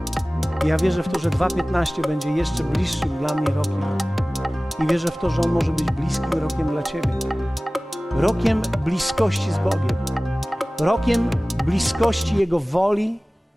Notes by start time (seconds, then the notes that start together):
Already playing: A#1 G3 A#3 C4 F4 G4 C5
0.07 D#4, closed hi-hat
0.13 kick, closed hi-hat, low woodblock
0.19 closed hi-hat
0.25 D#2 F4
0.43 C4, kick, closed hi-hat
0.52 low woodblock
0.57 low woodblock
0.61 C4, snare, low woodblock
0.66 low woodblock
0.79 C4, closed hi-hat
0.96 G4
1.06 high tom
1.14 C5, snare, closed hi-hat, low woodblock
1.24 closed hi-hat, mid tom
1.32 C2 C4, kick
1.41 G4
1.50 G4 C5, closed hi-hat
1.59 low woodblock
1.68 G4
1.86 D#4, closed hi-hat
2.03 C4, snare
2.21 C4, closed hi-hat
2.39 A#1 D#4
2.57 G4, closed hi-hat
2.75 D#4, kick
2.93 D#4, closed hi-hat
3.02 kick, low woodblock
3.11 F4
3.28 C4, closed hi-hat
3.38 low woodblock
3.46 G2 C4, snare
3.64 C4, closed hi-hat
3.82 A#3
4.00 C5, closed hi-hat, low woodblock
4.18 C2 C4, kick
4.36 C5, closed hi-hat
4.45 low woodblock
4.54 G4
4.71 D#4, closed hi-hat
4.81 low woodblock
4.89 C4, snare
5.07 C4, closed hi-hat
5.25 A#1 D#4
5.43 G4, closed hi-hat
5.61 D#4, kick
5.78 D#4, closed hi-hat
5.88 kick, low woodblock
5.96 C2 F4
6.14 C4, closed hi-hat
6.23 low woodblock
6.32 C4, snare
6.50 C4, closed hi-hat
6.68 G3
6.85 C4, closed hi-hat, low woodblock
7.03 C2 C4, kick
7.12 G4
7.21 G4 C5, closed hi-hat
7.31 low woodblock
7.39 G4
7.57 D#4, closed hi-hat
7.66 low woodblock
7.75 C4, snare
7.92 C4 F4, closed hi-hat
8.10 A#1 D#4
8.28 G4, closed hi-hat
8.46 D#4, kick
8.64 D#4, closed hi-hat
8.73 kick, low woodblock
8.82 F4
9.00 C4, closed hi-hat
9.09 low woodblock
9.18 G2 C4, snare
9.36 C4, closed hi-hat
9.54 A#3
9.71 C5, closed hi-hat, low woodblock
9.89 C2 C4, kick
10.07 C5, closed hi-hat
10.16 low woodblock
10.25 G4
10.43 D#4, closed hi-hat
10.52 low woodblock
10.61 C4, snare
10.78 C4, closed hi-hat
10.96 A#1 D#4
11.14 G4, closed hi-hat
11.32 D#4, kick
11.50 D#4, closed hi-hat
11.59 kick, low woodblock
11.68 D#2 F4
11.85 C4, kick, closed hi-hat
11.95 low woodblock
12.03 C4, snare
12.21 C4, closed hi-hat